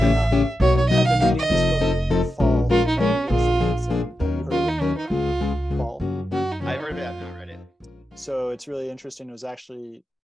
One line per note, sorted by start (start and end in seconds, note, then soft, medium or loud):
0.00 0.42 A1 medium
0.00 0.11 C#3 medium
0.00 0.11 E3 medium
0.00 0.11 A3 medium
0.00 0.11 C#4 loud
0.00 0.12 G4 loud
0.00 0.48 E5 loud
0.31 0.41 C#3 medium
0.31 0.41 E3 medium
0.31 0.42 A3 medium
0.31 0.42 C#4 loud
0.31 0.42 G4 medium
0.60 1.32 B1 medium
0.60 0.80 B2 medium
0.60 0.80 F#3 medium
0.60 0.80 A#3 medium
0.60 0.80 D#4 medium
0.60 0.80 F#4 medium
0.60 0.77 C#5 medium
0.78 0.89 C#5 medium
0.90 1.01 B2 medium
0.90 1.01 F#3 loud
0.90 1.01 A#3 medium
0.90 1.01 D#4 loud
0.90 1.01 F#4 loud
0.90 1.06 D#5 medium
1.07 1.19 F5 medium
1.21 1.31 B2 medium
1.21 1.31 F#3 medium
1.21 1.32 A#3 medium
1.21 1.32 D#4 medium
1.21 1.32 F#4 loud
1.21 1.29 F5 medium
1.39 2.07 D#5 medium
1.50 2.22 F1 medium
1.50 1.70 F3 medium
1.50 1.70 C4 medium
1.50 1.70 D#4 medium
1.50 1.70 A4 medium
1.81 1.91 F3 medium
1.81 1.91 C4 medium
1.81 1.91 D#4 loud
1.81 1.91 A4 medium
2.10 2.21 F3 medium
2.10 2.21 C4 medium
2.10 2.21 D#4 medium
2.10 2.21 A4 medium
2.39 3.12 A#1 medium
2.39 2.59 F3 medium
2.39 2.59 G#3 medium
2.39 2.59 C#4 medium
2.39 2.59 F4 medium
2.39 2.60 A#4 medium
2.69 2.80 F3 medium
2.69 2.80 G#3 medium
2.69 2.80 C#4 medium
2.69 2.81 F4 medium
2.69 2.87 F4 loud
2.69 2.81 A#4 medium
2.88 2.99 D#4 medium
2.99 3.10 F3 medium
2.99 3.11 G#3 medium
2.99 3.28 C#4 medium
2.99 3.11 C#4 medium
2.99 3.11 F4 medium
2.99 3.11 A#4 medium
3.29 4.02 A#1 medium
3.29 3.49 D3 medium
3.29 3.49 F3 medium
3.29 3.49 A#3 medium
3.29 3.49 D4 medium
3.29 3.86 F4 medium
3.29 3.49 G#4 medium
3.60 3.70 D3 medium
3.60 3.70 F3 medium
3.60 3.71 A#3 medium
3.60 3.71 D4 medium
3.60 3.71 G#4 loud
3.89 4.00 D3 medium
3.89 4.00 F3 medium
3.89 4.01 A#3 medium
3.89 4.01 D4 medium
3.89 4.01 G#4 medium
4.20 4.92 D#2 medium
4.20 4.39 D#3 medium
4.20 4.39 F#3 medium
4.20 4.39 C#4 medium
4.20 4.40 D#4 medium
4.20 4.40 A#4 medium
4.50 4.61 D#3 medium
4.50 4.61 F#3 medium
4.50 4.61 C#4 medium
4.50 4.61 D#4 medium
4.50 4.70 F4 loud
4.50 4.61 A#4 loud
4.68 4.82 D#4 medium
4.80 4.91 D#3 medium
4.80 4.91 F#3 medium
4.80 4.97 C#4 medium
4.80 4.91 C#4 medium
4.80 4.92 D#4 medium
4.80 4.91 A#4 medium
4.98 5.09 D#4 medium
5.10 5.82 C#2 medium
5.10 5.30 C#3 medium
5.10 5.30 G#3 medium
5.10 5.30 B3 medium
5.10 5.66 F4 medium
5.10 5.30 F4 medium
5.10 5.30 G#4 medium
5.41 5.51 C#3 medium
5.41 5.51 G#3 medium
5.41 5.51 B3 medium
5.41 5.51 F4 medium
5.41 5.52 G#4 medium
5.70 5.81 C#3 medium
5.70 5.81 G#3 medium
5.70 5.81 B3 medium
5.70 5.81 F4 medium
5.70 5.81 G#4 medium
6.00 6.72 F#2 medium
6.00 6.20 C#3 medium
6.00 6.20 F3 medium
6.00 6.20 A#3 medium
6.00 6.20 C#4 medium
6.00 6.20 F#4 medium
6.31 6.41 C#3 medium
6.31 6.42 F3 medium
6.31 6.42 A#3 medium
6.31 6.42 C#4 medium
6.31 6.42 F#4 loud
6.31 6.53 F#4 loud
6.51 6.62 D#4 medium
6.61 6.71 C#3 medium
6.61 6.71 F3 medium
6.61 6.71 A#3 medium
6.61 6.72 C#4 medium
6.61 6.81 C#4 medium
6.61 6.72 F#4 medium
6.80 6.91 D#4 medium
6.90 7.63 F2 medium
6.90 7.10 F3 medium
6.90 7.10 C4 medium
6.90 7.10 D#4 medium
6.90 7.47 F4 medium
6.90 7.10 A4 medium
7.20 7.31 F3 medium
7.20 7.31 C4 medium
7.20 7.31 D#4 medium
7.20 7.32 A4 medium
7.51 7.61 F3 medium
7.51 7.62 C4 medium
7.51 7.62 D#4 medium
7.51 7.62 A4 loud
7.80 8.53 A#1 medium
7.80 8.00 F3 medium
7.80 8.00 G#3 medium
7.80 8.01 C#4 medium
7.80 8.01 F4 medium
7.80 8.01 A#4 medium
8.11 8.21 F3 medium
8.11 8.22 G#3 medium
8.11 8.22 C#4 medium
8.11 8.31 F4 loud
8.11 8.22 F4 medium
8.11 8.22 A#4 medium
8.30 8.43 D#4 medium
8.41 8.51 F3 medium
8.41 8.52 G#3 medium
8.41 8.52 C#4 medium
8.41 8.60 C#4 medium
8.41 8.52 F4 medium
8.41 8.52 A#4 medium
8.59 9.49 A#3 medium
8.70 9.43 F1 medium
8.70 8.90 F3 medium
8.70 8.90 G#3 medium
8.70 8.90 C#4 medium
8.70 8.91 F4 medium
8.70 8.91 A#4 medium
9.01 9.11 F3 medium
9.01 9.11 G#3 medium
9.01 9.12 C#4 medium
9.01 9.12 F4 medium
9.01 9.12 A#4 loud
9.31 9.41 F3 medium
9.31 9.42 G#3 medium
9.31 9.42 C#4 medium
9.31 9.42 F4 medium
9.31 9.42 A#4 medium